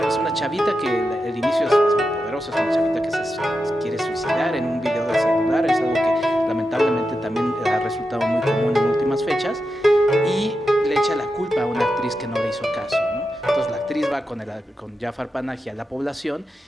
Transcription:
Already playing: A2
0.00 E3 C#4 A4
0.58 G#4
0.86 F#4
1.43 E4
1.66 G#2 E3 D4
1.72 G#4
1.99 F#4
2.52 G#2 E3 D4
2.57 E4
3.13 F#4
3.38 G#2 E3 D4
3.44 G#4
3.99 F#4
4.24 G#2 E3 D4
4.29 E4
4.86 D4
5.09 A2 E3 C#4
5.14 E4
5.69 F#4
5.95 E4
6.23 E4
6.75 A2 E3 C#4
6.79 A4
7.36 G#4
7.65 F#4
8.21 E4
8.42 C#3 E3 C#4
8.47 A4
8.75 G#4
9.30 F#4
9.84 G#4
10.08 C#3 E3 C#4
10.13 A4
10.67 G#4
10.96 G#4
11.51 A4
11.75 B2 F#3
11.79 D4 B4
12.35 C#5
12.64 D5
12.92 E5
13.43 B2 F#3 D4
13.48 D5
14.03 C#5

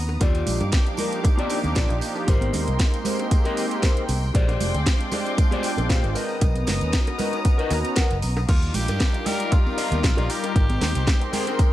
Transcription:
Already playing: D#2 B3 A#5 D#6
0.09 muted clean electric guitar stroke, tambourine, high bongo
0.20 D#2 F3 A#3 D4 D#4 F4 G4 D5 F5 D6, kick, closed hi-hat, tambourine, high bongo
0.35 closed hi-hat, tambourine
0.46 A#1, open hi-hat, tambourine, low conga
0.61 G2, closed hi-hat, tambourine, high bongo
0.72 kick, snare, closed hi-hat, tambourine
0.86 closed hi-hat, tambourine, high bongo
0.97 F3 A#3 D4 D#4 F4 G4 A#4, open hi-hat, tambourine, low conga
1.11 closed hi-hat, tambourine
1.24 kick, closed hi-hat, tambourine, high bongo
1.37 F4 G4 D5, closed hi-hat, tambourine, high conga
1.49 open hi-hat, tambourine, high bongo
1.63 D#2 F3 A#3 D4 D#4 G4, closed hi-hat, tambourine, high conga
1.75 A#1 F4 G4 D5, kick, snare, closed hi-hat, tambourine
1.89 A#1, closed hi-hat, tambourine, high bongo
2.01 open hi-hat, tambourine
2.15 muted clean electric guitar stroke, tambourine, high bongo
2.27 G#1 G#3 A#3 C4 D#4 G4 A#4 C5 G5 C6, kick, closed hi-hat, tambourine
2.41 closed hi-hat, tambourine, high conga
2.53 D#2, open hi-hat, tambourine, high bongo, low conga
2.67 C2, closed hi-hat, tambourine
2.79 kick, snare, closed hi-hat, tambourine, high bongo
2.94 closed hi-hat, tambourine
3.04 G#3 A#3 C4 D#4 G4 A#4 C5, open hi-hat, tambourine, low conga
3.19 closed hi-hat, tambourine, high bongo
3.31 kick, closed hi-hat, tambourine
3.44 G4 A#4 D#5, closed hi-hat, tambourine, high bongo
3.57 open hi-hat, tambourine
3.71 closed hi-hat, tambourine
3.82 G4 A#4 C5, kick, snare, closed hi-hat, tambourine, high bongo
3.97 closed hi-hat, tambourine
4.09 C2, open hi-hat, tambourine, high bongo, high conga
4.22 muted clean electric guitar stroke, tambourine
4.34 A#1 G#3 C4 D4 F4 G4 G#4 C5 D5 G5 C6 D6, kick, closed hi-hat, tambourine
4.48 closed hi-hat, tambourine, high bongo
4.60 F1, open hi-hat, tambourine, low conga
4.75 D2, closed hi-hat, tambourine, high bongo
4.86 kick, snare, closed hi-hat, tambourine
5.00 closed hi-hat, tambourine
5.11 G#3 C4 D4 F4 G4 G#4 C5 D5 G5, open hi-hat, tambourine, high bongo, low conga
5.26 closed hi-hat, tambourine
5.37 kick, closed hi-hat, tambourine, high bongo
5.51 G4 G#4 C5 D5, closed hi-hat, tambourine, high conga
5.63 open hi-hat, tambourine
5.77 A#1, closed hi-hat, tambourine, high bongo, high conga
5.89 A#2 G4 G#4 C5 F5, kick, snare, closed hi-hat, tambourine
6.03 G#1, closed hi-hat, tambourine, high bongo
6.15 B3 A#4 B4 D#5 A#5 D#6, open hi-hat, tambourine
6.29 tambourine
6.41 B1 B3 C#4 D#4 F#4, kick, closed hi-hat, tambourine, high bongo
6.55 closed hi-hat, tambourine, high conga
6.67 F#1, snare, open hi-hat, tambourine, high bongo, low conga
6.81 D#2, closed hi-hat, tambourine
6.93 kick, snare, closed hi-hat, tambourine
7.07 closed hi-hat, tambourine, high bongo
7.18 B3 C#4 D#4 F#4 A#4 B4 D#5 A#5, open hi-hat, tambourine, low conga
7.33 closed hi-hat, tambourine, high bongo
7.45 kick, closed hi-hat, tambourine
7.58 A#4 B4 D#5, closed hi-hat, tambourine
7.70 D#2, open hi-hat, tambourine, high bongo
7.85 closed hi-hat, tambourine
7.96 A#4 B4 F#5, kick, snare, closed hi-hat, tambourine, high bongo
8.11 F#1, closed hi-hat, tambourine
8.22 B1, open hi-hat, tambourine, high conga
8.36 muted clean electric guitar stroke, tambourine, high bongo
8.48 D#2 G3 D4 D#4 F4 G4 A#4 F5 D6, kick, closed hi-hat, crash, tambourine, high bongo
8.62 closed hi-hat, tambourine
8.74 A#1 G4, open hi-hat, tambourine, low conga
8.88 G2, closed hi-hat, tambourine, high bongo
8.99 muted clean electric guitar stroke, kick, snare, closed hi-hat, tambourine
9.14 muted clean electric guitar stroke, closed hi-hat, tambourine, high bongo
9.25 G3 D#4 F4 G4 A#4 D5 D#5 G5, open hi-hat, tambourine, low conga
9.40 closed hi-hat, tambourine
9.52 F4, kick, closed hi-hat, tambourine, high bongo
9.66 tambourine, high conga
9.77 G4 D5 D#5 F5, open hi-hat, tambourine, high bongo
9.91 D#2 G3 D#4 F4 A#4, closed hi-hat, tambourine, high conga
10.04 A#1, kick, snare, closed hi-hat, tambourine
10.17 A#1 G4 D5 D#5 F5, closed hi-hat, tambourine, high bongo
10.29 G4, open hi-hat, tambourine
10.43 muted clean electric guitar stroke, closed hi-hat, tambourine, high bongo
10.55 G#1 G#3 C4 D#4 G4 A#4 C5 G5 C6, kick, closed hi-hat, tambourine
10.69 closed hi-hat, tambourine, high conga
10.81 D#2, snare, open hi-hat, tambourine, high bongo, low conga
10.95 C2, closed hi-hat, tambourine
11.07 muted clean electric guitar stroke, kick, snare, closed hi-hat, tambourine, high bongo
11.20 muted clean electric guitar stroke, closed hi-hat, tambourine
11.32 G#3 C4 D#4 G#4 A#4 C5 G5, open hi-hat, tambourine, low conga
11.47 closed hi-hat, tambourine, high bongo
11.59 kick, closed hi-hat, tambourine

